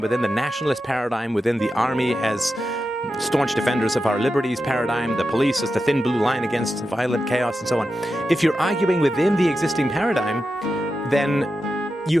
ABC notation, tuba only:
X:1
M:3/4
L:1/8
Q:"Swing" 1/4=119
K:Gblyd
V:1 name="Tuba" clef=bass
z6 | G,,,6 | F,,,6 | E,,6 |
A,,,6 | B,,,6 | E,,6 | A,,,2 A,,,4 |]